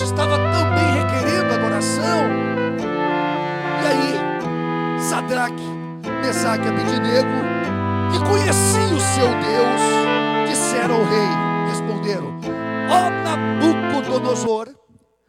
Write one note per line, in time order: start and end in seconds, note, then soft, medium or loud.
0.00 1.19 G2 medium
0.00 1.23 G2 medium
0.00 0.72 G3 medium
0.00 1.21 B3 medium
0.18 0.46 D5 loud
0.45 0.70 E5 loud
0.70 1.05 F3 medium
0.70 0.96 F5 loud
0.97 1.22 E5 loud
1.20 2.79 A2 medium
1.20 2.77 A3 medium
1.20 2.78 C4 medium
1.20 2.78 E4 medium
1.20 1.77 D5 loud
1.24 2.80 A2 medium
1.24 1.99 E3 medium
1.24 2.02 C4 medium
1.76 2.04 C5 medium
2.02 2.81 E3 medium
2.02 2.81 C4 medium
2.02 2.28 A4 loud
2.29 2.55 G4 medium
2.56 2.68 B4 loud
2.79 4.41 D3 medium
2.79 3.59 F3 medium
2.79 4.39 A3 medium
2.79 4.39 D4 medium
2.79 4.40 F4 medium
2.79 3.10 A4 medium
2.83 4.41 D3 medium
2.83 3.60 D4 medium
3.08 3.37 F4 medium
3.36 3.62 D4 medium
3.63 4.46 F3 medium
3.63 4.43 D4 medium
3.63 3.90 F4 medium
3.91 4.03 A4 medium
4.17 4.43 G4 medium
4.41 5.80 E3 medium
4.41 5.83 E3 medium
4.41 6.01 B3 medium
4.41 5.84 B3 medium
4.41 6.02 E4 medium
4.41 5.77 G#4 medium
4.45 5.84 E3 medium
6.04 7.63 A2 medium
6.04 7.64 A2 medium
6.04 6.84 E3 medium
6.04 6.83 A3 medium
6.04 6.84 C4 medium
6.04 6.85 E4 medium
6.04 6.32 E4 medium
6.34 6.46 F4 medium
6.60 6.89 G4 loud
6.84 7.70 E3 medium
6.84 7.63 A3 medium
6.84 7.64 C4 medium
6.84 7.64 E4 medium
6.84 7.43 A4 medium
6.88 7.69 C4 medium
7.42 7.69 F4 loud
7.64 9.22 G2 medium
7.64 9.23 G2 medium
7.64 8.47 B3 medium
7.64 9.21 D4 medium
7.64 8.19 E4 medium
7.64 9.22 G4 medium
7.64 9.21 B4 medium
7.68 8.46 G3 medium
8.20 8.46 D4 loud
8.46 9.28 G3 medium
8.46 8.86 B3 medium
8.46 8.73 G4 loud
8.73 8.85 A4 loud
8.87 9.28 C4 medium
8.98 9.28 G4 loud
9.23 10.82 D3 medium
9.23 10.80 A3 medium
9.23 10.85 A3 medium
9.23 10.81 D4 medium
9.23 10.86 D4 medium
9.23 10.81 F4 medium
9.23 9.52 F4 loud
9.27 10.83 D3 medium
9.52 9.79 G4 loud
9.79 10.05 A4 loud
10.06 10.18 B4 loud
10.33 10.45 A4 medium
10.60 10.87 F4 loud
10.82 12.23 E3 medium
10.82 12.41 G#3 medium
10.82 12.17 G#3 medium
10.82 12.42 B3 medium
10.82 12.42 E4 medium
10.82 12.20 G#4 loud
10.86 12.24 E3 medium
10.86 12.24 B3 medium
12.43 14.03 A2 medium
12.43 14.01 A3 medium
12.43 14.02 C4 medium
12.43 14.02 E4 medium
12.47 14.03 A2 medium
12.47 13.24 A3 medium
12.47 13.24 C4 medium
12.47 13.03 E4 medium
13.02 13.30 G4 loud
13.28 14.06 A3 medium
13.28 14.10 C4 medium
13.28 13.54 A4 medium
13.55 13.81 G4 medium
13.82 13.93 F4 loud
14.04 14.47 B2 medium
14.04 14.47 A3 medium
14.04 14.47 B3 medium
14.04 14.47 F#4 medium
14.08 14.47 B2 medium
14.08 14.47 B3 medium
14.08 14.33 D#4 medium
14.34 14.47 B3 medium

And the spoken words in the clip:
estava também requerendo adoração. E aí, Sadraque, Mesaque e Abidinego, que conheciam o seu Deus, disseram ao rei, responderam: Ó oh, Nabucodonosor,